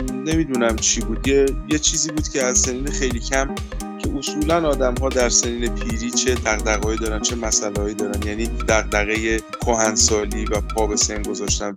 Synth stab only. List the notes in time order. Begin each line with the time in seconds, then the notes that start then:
0.08 G#3 D#4 G4
0.55 G#3 D#4 G4
1.01 G#3 D#4 G4
2.41 G#3 D#4 G4
2.87 G#3 D#4 G4
3.49 G#3 D#4 G4
3.80 G#3 D#4 G4
4.27 G#3 D#4 G4
4.73 G#3 D#4 G4
5.20 G#3 D#4 G4
5.66 G#3 D#4 G4
6.13 A#3 B3 F#4
6.59 A#3 B3 F#4
7.20 A#3 B3 F#4
7.52 A#3 B3 F#4
7.99 A#3 B3 F#4
8.45 A#3 B3 F#4
9.85 A#3 B3 F#4
10.31 A#3 B3 F#4
10.93 A#3 B3 F#4
11.24 A#3 B3 F#4